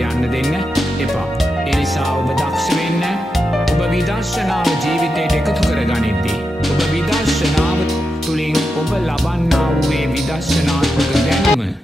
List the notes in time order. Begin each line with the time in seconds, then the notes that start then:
Already playing: D#2 F#3 A#3 D#4 A#4
0.10 closed hi-hat
0.44 closed hi-hat
0.75 F#1 F#3 A#3 D#4, snare, closed hi-hat
1.08 C#5, closed hi-hat
1.40 E2 D#5, kick, closed hi-hat
1.57 F5
1.72 F2 F3 G3 A3 C4 D#4 A4 G5, kick, closed hi-hat
2.05 A5, closed hi-hat
2.37 A#5, closed hi-hat
2.53 A5
2.70 A1 G3 A3 D#4, snare, closed hi-hat
3.03 G5, closed hi-hat
3.35 A1 F5, kick, closed hi-hat
3.53 D5
3.67 A#1 F3 A#3 D4 A#4, kick, closed hi-hat
4.00 closed hi-hat
4.33 F#5, closed hi-hat
4.50 G#5
4.65 F1 A#5, snare, closed hi-hat
4.83 F#5
4.98 F5, closed hi-hat
5.14 D#5
5.30 D2 D5, kick, closed hi-hat
5.47 D#5
5.61 D#2 F#3 A#3 D#4 A#4, kick, closed hi-hat
5.95 closed hi-hat
6.28 closed hi-hat
6.60 F#1, snare
6.79 snare
7.12 snare
7.25 D2, snare
7.44 snare
7.57 D#2 D#3 F#3 A#3 D#4 F#4 A#4, kick, crash
7.89 closed hi-hat, tambourine
8.23 closed hi-hat, tambourine
8.54 F#2 A#3 D#4 F#4 A#4, snare, closed hi-hat, tambourine
8.87 A#1, closed hi-hat
9.18 B1, kick, closed hi-hat, tambourine
9.51 C2 C3 E3 A#3 C4 C#4 E4 A4, kick, closed hi-hat
9.59 A#4
9.82 closed hi-hat, tambourine
10.17 closed hi-hat, tambourine
10.47 E2 C#3 E3 A#3, snare, tambourine
10.67 snare
10.81 D#1 G4 A#4, snare
10.96 C5, snare
11.13 E1 C#5 E5, snare, tambourine
11.29 E5 G5, snare
11.44 F1 G#3 C4 D#4 F4 G#4 C5 G5, kick, crash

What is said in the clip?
යන්න දෙන්න එපා. එනිසා ඔබ දක්ෂවෙන්න ඔබ විදර්ශනාව ජීවිතයට එකතු කර ගනිද්දී. ඔබ විදර්ශනාව තුළින් ඔබ ලබන්නා වූවේ විදර්ශනාත්මක දැනුම